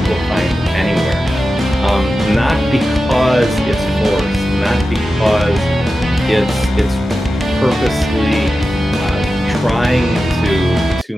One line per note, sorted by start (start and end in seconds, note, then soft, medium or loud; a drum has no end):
0.04 0.19 E1 medium
0.04 0.34 E2 medium
0.04 0.35 B2 medium
0.04 0.36 E3 loud
0.04 0.34 B3 medium
0.04 0.33 B4 loud
0.04 kick loud
0.04 open hi-hat medium
0.21 0.34 B1 medium
0.34 0.50 E1 medium
0.34 0.50 E2 medium
0.34 0.50 B2 medium
0.34 0.49 E3 medium
0.34 0.63 D#4 medium
0.34 0.67 D#5 loud
0.34 snare loud
0.34 open hi-hat medium
0.50 0.64 E1 medium
0.50 0.64 E2 medium
0.50 0.64 B2 medium
0.50 0.65 E3 medium
0.50 kick medium
0.65 0.80 E1 loud
0.65 0.94 E2 medium
0.65 0.95 B2 loud
0.65 0.95 E3 loud
0.65 0.94 E4 medium
0.65 0.96 E5 loud
0.65 kick loud
0.65 open hi-hat medium
0.83 0.96 E1 medium
0.95 1.25 E1 medium
0.95 1.11 E2 medium
0.95 1.11 B2 medium
0.95 1.10 E3 medium
0.95 1.25 E4 medium
0.95 1.29 E5 loud
0.95 snare loud
0.95 open hi-hat medium
1.12 1.27 E2 medium
1.12 1.25 B2 medium
1.12 1.26 E3 medium
1.12 kick medium
1.25 1.41 C2 medium
1.25 1.55 C3 medium
1.25 1.56 G3 loud
1.25 1.55 C4 loud
1.25 1.56 D4 medium
1.25 1.59 D5 loud
1.25 kick medium
1.25 open hi-hat medium
1.44 1.57 G2 medium
1.56 1.72 C2 medium
1.56 1.72 C3 medium
1.56 1.71 G3 medium
1.56 1.71 C4 loud
1.56 2.31 C4 medium
1.56 2.32 C5 loud
1.56 snare loud
1.56 open hi-hat medium
1.72 1.87 C2 medium
1.72 1.87 C3 medium
1.72 1.87 G3 medium
1.72 1.88 C4 medium
1.72 kick medium
1.89 2.03 C2 loud
1.89 2.17 C3 medium
1.89 2.17 G3 loud
1.89 2.18 C4 loud
1.89 kick medium
1.89 open hi-hat medium
2.03 2.17 G2 medium
2.19 2.33 G1 medium
2.19 2.34 C3 medium
2.19 2.34 G3 medium
2.19 2.33 C4 medium
2.19 snare loud
2.19 open hi-hat medium
2.34 2.48 C2 medium
2.34 2.48 C3 medium
2.34 2.49 G3 medium
2.34 2.49 C4 medium
2.34 kick medium
2.48 2.63 D2 medium
2.48 2.78 D3 medium
2.48 2.79 A3 loud
2.48 2.79 C#4 medium
2.48 2.80 D4 loud
2.48 kick loud
2.48 open hi-hat medium
2.53 2.82 C#5 loud
2.65 2.79 A2 medium
2.80 2.95 D2 medium
2.80 2.96 D3 medium
2.80 2.96 A3 medium
2.80 2.95 D4 medium
2.80 3.10 D4 medium
2.80 3.13 D5 loud
2.80 snare loud
2.80 open hi-hat medium
2.96 3.10 D2 medium
2.96 3.10 D3 medium
2.96 3.09 A3 medium
2.96 3.10 D4 loud
2.96 kick medium
3.10 3.25 D2 loud
3.10 3.40 D3 medium
3.10 3.41 A3 loud
3.10 3.42 D4 loud
3.10 3.27 E4 medium
3.10 3.28 E5 loud
3.10 kick loud
3.10 open hi-hat medium
3.27 3.40 D2 medium
3.27 3.56 D4 medium
3.27 3.58 D5 loud
3.41 3.69 G#1 medium
3.41 3.58 D3 medium
3.41 3.57 A3 medium
3.41 3.57 D4 loud
3.41 snare loud
3.41 open hi-hat medium
3.57 3.72 D3 medium
3.57 3.73 A3 medium
3.57 3.72 C#4 medium
3.57 3.72 D4 medium
3.57 3.74 C#5 medium
3.57 kick medium
3.72 3.87 G1 medium
3.72 4.03 G2 medium
3.72 4.03 D3 medium
3.72 4.03 G3 loud
3.72 3.86 D4 medium
3.72 3.88 D5 loud
3.72 kick loud
3.72 open hi-hat medium
3.87 4.02 D2 medium
3.87 4.16 D4 medium
3.87 4.20 D5 loud
4.04 4.17 G1 medium
4.04 4.19 G2 medium
4.04 4.19 D3 medium
4.04 4.18 G3 medium
4.04 snare loud
4.04 open hi-hat medium
4.19 4.33 G1 medium
4.19 4.32 G2 medium
4.19 4.33 D3 medium
4.19 4.34 G3 loud
4.19 4.77 B3 medium
4.19 4.77 B4 loud
4.19 kick medium
4.34 4.48 G1 loud
4.34 4.63 G2 medium
4.34 4.63 D3 loud
4.34 4.64 G3 loud
4.34 kick medium
4.34 open hi-hat medium
4.49 4.63 D2 medium
4.64 4.79 D2 medium
4.64 4.80 G2 medium
4.64 4.79 D3 medium
4.64 4.79 G3 medium
4.64 snare loud
4.64 open hi-hat medium
4.80 4.94 D2 medium
4.80 4.94 G2 medium
4.80 4.94 D3 medium
4.80 4.94 G3 medium
4.80 kick medium
4.94 5.09 E1 medium
4.94 5.23 E2 medium
4.94 5.24 B2 loud
4.94 5.26 E3 loud
4.94 5.53 G#3 medium
4.94 5.60 G#4 medium
4.94 kick loud
4.94 crash medium
5.12 5.25 B1 medium
5.24 5.39 E1 medium
5.24 5.39 E2 medium
5.24 5.39 B2 medium
5.24 5.39 E3 medium
5.24 snare loud
5.24 open hi-hat medium
5.40 5.55 E1 medium
5.40 5.54 E2 medium
5.40 5.55 B2 medium
5.40 5.55 E3 medium
5.40 kick medium
5.56 5.70 E1 loud
5.56 5.84 E2 medium
5.56 5.84 B2 loud
5.56 5.85 E3 loud
5.56 5.78 C#4 medium
5.56 5.81 C#5 medium
5.56 kick loud
5.56 open hi-hat medium
5.73 5.86 E1 medium
5.81 6.02 B3 medium
5.81 6.03 B4 medium
5.85 6.14 C#2 medium
5.85 6.01 E2 medium
5.85 6.00 B2 medium
5.85 5.99 E3 medium
5.85 snare loud
5.85 open hi-hat medium
6.01 6.17 E2 medium
6.01 6.16 B2 medium
6.01 6.16 E3 medium
6.01 6.17 B3 medium
6.01 6.21 B4 medium
6.01 kick medium
6.17 6.31 C2 medium
6.17 6.46 C3 loud
6.17 6.47 G3 medium
6.17 6.47 C4 loud
6.17 6.34 C4 medium
6.17 6.34 C5 medium
6.17 kick loud
6.17 open hi-hat medium
6.33 6.47 G2 medium
6.33 6.63 C4 medium
6.33 6.63 C5 medium
6.48 6.62 C2 medium
6.48 6.63 C3 medium
6.48 6.62 G3 medium
6.48 6.62 C4 medium
6.48 snare loud
6.48 open hi-hat medium
6.63 6.77 C2 medium
6.63 6.77 C3 medium
6.63 6.77 G3 medium
6.63 6.78 C4 loud
6.63 kick medium
6.78 6.93 C2 loud
6.78 7.08 C3 medium
6.78 7.09 G3 medium
6.78 7.09 C4 loud
6.78 kick loud
6.78 open hi-hat medium
6.94 7.07 G2 medium
7.09 7.23 G1 medium
7.09 7.24 C3 medium
7.09 7.24 G3 medium
7.09 7.23 C4 loud
7.09 snare loud
7.09 open hi-hat medium
7.25 7.39 C#2 medium
7.25 7.39 C3 medium
7.25 7.39 G3 medium
7.25 7.39 C4 medium
7.25 kick medium
7.39 7.54 D2 loud
7.39 7.68 D3 medium
7.39 7.69 A3 loud
7.39 7.71 D4 loud
7.39 7.69 D4 medium
7.39 7.72 D5 medium
7.39 kick medium
7.39 open hi-hat medium
7.55 7.68 A2 medium
7.70 7.84 D2 medium
7.70 7.85 D3 medium
7.70 7.84 A3 medium
7.70 7.84 D4 medium
7.70 7.85 F#4 medium
7.70 7.88 F#5 loud
7.70 snare loud
7.70 open hi-hat medium
7.85 8.00 D2 medium
7.85 7.99 D3 medium
7.85 8.00 A3 medium
7.85 8.00 D4 medium
7.85 8.00 E4 medium
7.85 8.04 E5 loud
7.85 kick loud
8.01 8.15 D2 loud
8.01 8.29 D3 medium
8.01 8.29 A3 loud
8.01 8.30 D4 loud
8.01 8.16 D4 medium
8.01 8.18 D5 loud
8.01 kick medium
8.01 open hi-hat medium
8.15 8.29 D2 medium
8.15 8.31 C#4 medium
8.15 8.33 C#5 medium
8.31 8.64 D2 loud
8.31 8.46 D3 medium
8.31 8.46 A3 medium
8.31 8.46 C#4 medium
8.31 8.45 D4 medium
8.31 8.47 C#5 medium
8.31 snare loud
8.31 open hi-hat medium
8.46 8.59 D3 medium
8.46 8.61 A3 medium
8.46 9.49 B3 medium
8.46 8.61 D4 loud
8.46 9.50 B4 medium
8.46 kick medium
8.60 8.76 G1 medium
8.60 8.91 G2 loud
8.60 8.91 D3 loud
8.60 8.92 G3 loud
8.60 kick medium
8.60 open hi-hat medium
8.77 8.91 D2 medium
8.92 9.06 G1 medium
8.92 9.06 G2 medium
8.92 9.05 D3 medium
8.92 9.05 G3 medium
8.92 snare loud
8.92 open hi-hat medium
9.06 9.22 G1 medium
9.06 9.21 G2 medium
9.06 9.22 D3 medium
9.06 9.22 G3 medium
9.06 kick medium
9.22 9.37 G1 medium
9.22 9.51 G2 medium
9.22 9.51 D3 loud
9.22 9.52 G3 loud
9.22 kick medium
9.22 open hi-hat medium
9.39 9.53 D2 medium
9.52 9.67 D2 medium
9.52 9.68 G2 medium
9.52 9.68 D3 medium
9.52 9.67 G3 medium
9.52 snare loud
9.52 open hi-hat medium
9.68 9.83 G1 medium
9.68 9.83 G2 medium
9.68 9.83 D3 medium
9.68 9.83 G3 medium
9.68 kick medium
9.83 9.98 E1 medium
9.83 10.12 E2 medium
9.83 10.12 B2 loud
9.83 10.13 E3 loud
9.83 10.12 B3 medium
9.83 10.17 B4 medium
9.83 kick medium
9.83 crash loud
9.99 10.13 B1 medium
10.13 10.28 E1 medium
10.13 10.28 E2 medium
10.13 10.28 B2 medium
10.13 10.27 E3 medium
10.13 10.43 D#4 medium
10.13 snare loud
10.13 open hi-hat medium
10.18 10.45 D#5 medium
10.28 10.44 E1 medium
10.28 10.42 E2 medium
10.28 10.42 B2 medium
10.28 10.43 E3 loud
10.28 kick medium
10.43 10.59 E1 medium
10.43 10.73 E2 medium
10.43 10.73 B2 loud
10.43 10.73 E3 loud
10.43 10.74 E4 medium
10.43 kick medium
10.43 open hi-hat medium
10.48 10.78 E5 medium
10.61 10.74 E1 medium
10.74 11.01 C#2 medium
10.74 10.90 E2 medium
10.74 10.89 B2 medium
10.74 10.89 E3 medium
10.74 11.01 E4 medium
10.74 snare loud
10.74 open hi-hat medium
10.79 11.01 E5 medium
10.90 11.01 E2 medium
10.90 11.01 B2 medium
10.90 11.01 E3 medium
10.90 kick medium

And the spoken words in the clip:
you will find anywhere. Um, not because it's forced, not because it's it's purposely uh, trying to to